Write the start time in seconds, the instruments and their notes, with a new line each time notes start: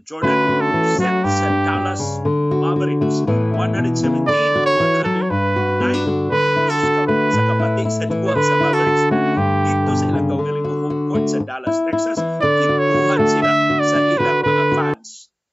0.22 nylon-string guitar D3 A3 C#4 F#4, trumpet B4
0.48 nylon-string guitar F#4
0.61 trumpet A4
0.73 nylon-string guitar E3
0.98 nylon-string guitar F#3, trumpet F#4
1.24 nylon-string guitar G2, trumpet G4
1.50 nylon-string guitar D4
1.75 muted nylon-string guitar stroke
1.99 nylon-string guitar C#3
2.25 nylon-string guitar D3
2.51 nylon-string guitar F#4
2.76 nylon-string guitar F#4
3.01 nylon-string guitar A3 F#4
3.27 nylon-string guitar A2 E3 B3 E4
3.54 nylon-string guitar E4
3.78 nylon-string guitar B2
4.03 nylon-string guitar C#3
4.27 nylon-string guitar D3, trumpet D5
4.55 nylon-string guitar F#4
4.66 trumpet C#5
4.80 nylon-string guitar E3
5.04 nylon-string guitar F#3, trumpet A4
5.22 trumpet C#5
5.30 nylon-string guitar G2, trumpet B4
5.56 nylon-string guitar F#4
5.80 nylon-string guitar B3
5.94 nylon-string guitar D4
6.06 nylon-string guitar D3 F#4
6.30 nylon-string guitar D3, trumpet B4
6.56 nylon-string guitar E4
6.70 nylon-string guitar F#4, trumpet A4
6.83 nylon-string guitar F#4
7.08 nylon-string guitar A3 F#4, trumpet B4
7.33 nylon-string guitar A2
7.60 nylon-string guitar E4
7.85 nylon-string guitar E4
8.10 nylon-string guitar E3 E4
8.27 trumpet C#5
8.35 nylon-string guitar D3, trumpet B4
8.60 nylon-string guitar E4
8.73 nylon-string guitar F#4, trumpet A4
8.86 nylon-string guitar F#4
9.11 nylon-string guitar A3 C#4, trumpet F#4
9.36 nylon-string guitar G2, trumpet G4
9.86 nylon-string guitar B2
10.13 nylon-string guitar C#3
10.38 nylon-string guitar D3
10.64 nylon-string guitar F#4
10.90 nylon-string guitar F#4
11.14 nylon-string guitar A3 F#4
11.40 muted nylon-string guitar stroke
11.67 nylon-string guitar E4
11.93 nylon-string guitar E4
12.17 nylon-string guitar E3 E4
12.41 nylon-string guitar D3, trumpet D5
12.69 nylon-string guitar F#4
12.79 trumpet C#5
12.94 nylon-string guitar F#4
13.17 nylon-string guitar A3 F#4, trumpet A4
13.42 trumpet E5, muted nylon-string guitar stroke
13.70 nylon-string guitar F#4
13.80 trumpet D5
13.95 nylon-string guitar D4
14.18 nylon-string guitar D3 F#4, trumpet B4
14.43 nylon-string guitar D3, trumpet B4
14.72 nylon-string guitar F#4
14.81 trumpet A4